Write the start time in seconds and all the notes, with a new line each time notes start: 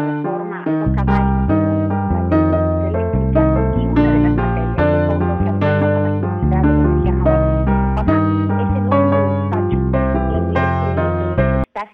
Already playing: D3 D4 D5
0.24 F3 F4 G4
0.66 D#3 D#4 D#5
0.86 C2
1.07 G3 G4 A#4
1.48 G2 D#3 D#4 D#5
1.90 G3 G4 A#4
2.11 F2
2.31 D#3 D#4 D#5
2.52 D#3 D#4 D#5
2.94 A3 A4 C5
3.14 C2
3.35 D#3 D#4 D#5
3.56 A3 A4 C5
3.76 A#1
3.96 D3 D4 D5
4.37 F3 F4 G4
4.78 F2 D3 D4 D5
5.20 F3 F4 G4
5.40 G2
5.61 D3 D4 D5
5.81 D3 D4 D5
6.23 F3 F4 G4
6.43 D2
6.63 D3 D4 D5
6.84 F3 F4 G4
7.04 C2
7.25 D#3 D#4 D#5
7.67 G3 G4 A#4
8.07 G2 D#3 D#4 D#5
8.49 G3 G4 A#4
8.70 G2
8.91 C#3 C#4 C#5
9.12 C#3 C#4 C#5
9.52 F3 F4 G4
9.72 C2
9.93 C3 C4 C5
10.14 E3 E4 G4
10.34 F2
10.55 C3 C4 C5
10.97 D#3 D#4 F4
11.38 C2 C3 C4 C5